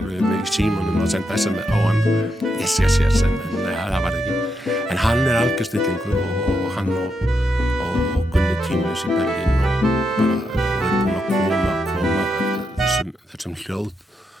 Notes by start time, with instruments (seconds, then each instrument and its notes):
0.19 steel-string acoustic guitar A3 B3 D4 F#4, accordion A4
0.42 accordion G4
0.59 upright bass E2, accordion G#4
0.80 accordion G#4
0.94 steel-string acoustic guitar G#3 B3 E4 F#4, accordion B4
1.31 steel-string acoustic guitar G#3 B3 E4 F#4, accordion C#5
1.53 accordion D5
1.68 upright bass A1, accordion C#5
2.05 steel-string acoustic guitar B3 C#4 E4 A4
2.41 steel-string acoustic guitar B3 C#4 E4 A4, accordion B4
2.62 accordion A4
2.78 upright bass F#1, accordion A#4
3.00 accordion A#4
3.13 steel-string acoustic guitar A#3 C#4 F#4 A#4
3.18 accordion C#5
3.52 steel-string acoustic guitar A#3 C#4 F#4 A#4, accordion D5
3.75 accordion E5
3.90 upright bass B1
3.94 accordion D5
4.28 steel-string acoustic guitar C#4 D4 F#4 B4
4.65 steel-string acoustic guitar C#4 D4 F#4 B4, accordion D5
4.86 accordion E5
4.96 accordion E5
5.02 upright bass E2, accordion D5
5.38 steel-string acoustic guitar D4 E4 G4 B4
5.75 steel-string acoustic guitar D4 E4 G4 B4, accordion B4
5.96 accordion C#5
6.10 upright bass F#2, steel-string acoustic guitar B3 D4 F#4 B4
6.15 accordion B4
6.47 upright bass F#2, steel-string acoustic guitar C#4 E4 F#4 A#4
6.86 steel-string acoustic guitar C#4 E4 F#4 A#4, accordion A#4
7.09 accordion A#4
7.21 upright bass B1
7.26 accordion B4
7.59 steel-string acoustic guitar B3 D4 F#4 B4
7.94 upright bass D2, steel-string acoustic guitar B3 D4 F#4 B4
8.16 upright bass E2
8.34 upright bass E2, accordion B4 D5
8.59 accordion A4 C5
8.64 accordion B4
8.70 steel-string acoustic guitar B3 D4 E4 G4, accordion G4 C5
8.83 accordion G4 B4
9.07 steel-string acoustic guitar B3 D4 E4 G4, accordion E4 G4
9.26 accordion E4 A4
9.46 upright bass C2
9.63 accordion G4 B4
9.81 steel-string acoustic guitar A3 C4 E4 G4, accordion A4 C5
10.17 steel-string acoustic guitar A3 C4 E4 G4
10.49 accordion C5
10.55 upright bass B1, accordion G4 B4
10.80 accordion F#4 A4
10.90 steel-string acoustic guitar G3 B3 D4 F#4
11.06 accordion E4 G4
11.28 steel-string acoustic guitar G3 B3 D4 F#4, accordion D4 F#4
11.49 accordion E4 G4
11.63 upright bass E2
11.85 accordion F#4 A4
11.95 accordion C5
12.02 steel-string acoustic guitar G3 B3 D4 E4, accordion G4 B4
12.39 steel-string acoustic guitar G3 B3 D4 E4
12.77 upright bass B1, accordion D#5 F#5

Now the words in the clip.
alveg með símanum að senda SMS á hann. Yes, yes, yes, en, en það var ekki. En hann er algjörstillingur og, og, og hann og og, og Gunni Tínus í Berlin og bara, og er búin að koma, koma þessum, þessum hljóð